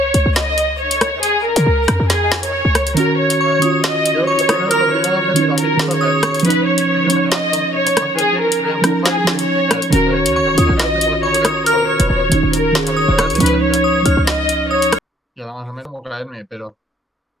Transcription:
Already playing: C#2 C#5
0.14 C#2, closed hi-hat
0.26 C#2
0.36 D#5, snare, closed hi-hat
0.58 closed hi-hat
0.79 C#5
0.91 closed hi-hat
1.01 cross-stick, closed hi-hat
1.13 F2
1.22 G#4, closed hi-hat
1.34 C#2
1.44 A#4
1.56 C#3, closed hi-hat
1.66 C#2
1.88 F2, cross-stick, closed hi-hat
2.00 F2
2.09 G#4, snare, closed hi-hat
2.32 snare
2.43 C#5, closed hi-hat
2.65 C#2
2.75 cross-stick, closed hi-hat
2.87 closed hi-hat
2.94 D#3 C#4 A#4, closed hi-hat
3.00 F#4
3.19 C#5
3.30 closed hi-hat
3.41 C#6
3.59 D#3 C#4 D#6, closed hi-hat
3.64 F4
3.84 D#5, snare, closed hi-hat
4.06 closed hi-hat
4.27 C#5 C#6
4.39 closed hi-hat
4.49 D#6, cross-stick, closed hi-hat
4.70 A#4 F6, closed hi-hat
4.92 C#5
5.04 closed hi-hat
5.33 D#3 C#4, closed hi-hat
5.39 D#4
5.58 A#4, closed hi-hat
5.77 D#3 C#4, snare
5.82 G#4
5.91 C#5, closed hi-hat
6.01 D#6
6.23 C#6, cross-stick, closed hi-hat
6.34 closed hi-hat
6.40 F3, closed hi-hat
6.45 C#4 D#4 B4, closed hi-hat
6.50 closed hi-hat
6.66 C#5
6.78 closed hi-hat
7.07 F3 C#4, closed hi-hat
7.12 D#4
7.32 D#5, snare, closed hi-hat
7.53 closed hi-hat
7.75 C#5
7.87 closed hi-hat
7.97 cross-stick, closed hi-hat
8.18 G#4, closed hi-hat
8.40 A#4
8.52 closed hi-hat
8.81 F3 C#4, cross-stick, closed hi-hat
8.87 D#4
9.05 G#4, snare, closed hi-hat
9.24 F3 C#4, snare
9.30 D#4
9.39 C#5, closed hi-hat
9.71 cross-stick, closed hi-hat
9.82 closed hi-hat
9.90 D#1 D#3 C#4 A#4, closed hi-hat
9.95 F#4
10.14 C#5
10.26 D#2, closed hi-hat
10.36 C#6
10.42 D#1
10.55 D#2 D#3 C#4 D#6, closed hi-hat
10.60 F4
10.69 A#1
10.79 D#5, snare, closed hi-hat
11.01 closed hi-hat
11.23 C#5 C#6
11.34 closed hi-hat
11.45 D#6, cross-stick, closed hi-hat
11.66 D#2 A#4 F6, closed hi-hat
11.83 A#1
11.88 C#5
12.00 D#1, closed hi-hat
12.10 D#1
12.29 D#1 D#3 C#4, closed hi-hat
12.34 D#4
12.43 D#1
12.53 A#4, closed hi-hat
12.72 D#3 C#4, snare
12.78 G#4
12.87 C#5, closed hi-hat
12.97 D#6
13.08 D#1
13.18 C#6, cross-stick, closed hi-hat
13.30 D#2, closed hi-hat
13.35 F3, closed hi-hat
13.40 C#2 C#4 D#4 B4, closed hi-hat
13.46 closed hi-hat
13.61 C#5
13.74 closed hi-hat
13.84 D#6
14.02 C#2 F3 C#4 F6, closed hi-hat
14.08 D#4
14.17 C#2
14.27 D#5, snare, closed hi-hat
14.49 closed hi-hat
14.70 C#5 D#6
14.82 closed hi-hat
14.92 F6, cross-stick, closed hi-hat

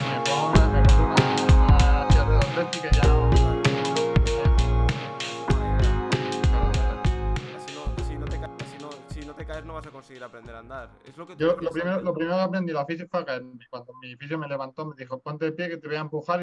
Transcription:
Already playing: A#2 F3 C#4 G#4 A#4 F5 G#5 C#6
0.26 open hi-hat
0.53 G#1 G#2 F#3 C4 G#4 C5 F#5 G#5 D#6, kick, closed hi-hat
0.85 kick
0.89 closed hi-hat
1.15 G#2 F#3 C4 G#4, snare, closed hi-hat
1.38 closed hi-hat
1.49 kick, closed hi-hat
1.69 F#1, kick
1.79 kick, closed hi-hat
2.10 G#1, kick, closed hi-hat
2.42 snare, closed hi-hat
2.73 closed hi-hat
2.91 A1, closed hi-hat
3.02 A#1 A#2 F3 C#4 G#4 A#4 F5 G#5 C#6, kick, closed hi-hat
3.32 A#2 F3 C#4 G#4, kick
3.36 closed hi-hat
3.63 A#2 F3 C#4 G#4, snare, closed hi-hat
3.85 closed hi-hat
3.96 A#4, closed hi-hat
4.16 G#1, kick
4.26 A#4, closed hi-hat
4.45 kick
4.58 A#1 G#4, closed hi-hat
4.89 snare, closed hi-hat
5.20 open hi-hat
5.48 G#1 G#2 F#3 C4 G#4 C5 F#5 D#6, kick, closed hi-hat
5.79 F#4, kick
5.84 closed hi-hat
6.10 G#2 F#3 C4 F#4 G#4, snare, closed hi-hat
6.32 closed hi-hat
6.43 G#4, kick, closed hi-hat
6.62 F#1
6.74 G#4, kick, closed hi-hat
7.05 G#1 F#4, kick, closed hi-hat
7.36 snare, closed hi-hat
7.68 open hi-hat
7.86 A1
7.97 A#1 A#2 F3 C#4 G#4 A#4 F5 C#6, kick, closed hi-hat
8.26 A#2 F3 C#4 G#4, kick
8.31 closed hi-hat
8.58 A#2 F3 C#4 G#4, snare, closed hi-hat
8.80 closed hi-hat
8.91 closed hi-hat
9.11 G#1, kick
9.22 closed hi-hat
9.40 kick
9.52 A#1, closed hi-hat
9.84 snare, closed hi-hat
10.15 open hi-hat
10.43 G#1 G#2 F#3 C4 G#4 C5 F#5 G#5 D#6, kick, closed hi-hat
10.74 kick
10.78 closed hi-hat
11.05 G#2 F#3 C4 G#4, snare, closed hi-hat
11.27 closed hi-hat
11.39 kick, closed hi-hat
11.58 F#1, kick
11.69 kick, closed hi-hat
11.99 G#1, kick, closed hi-hat

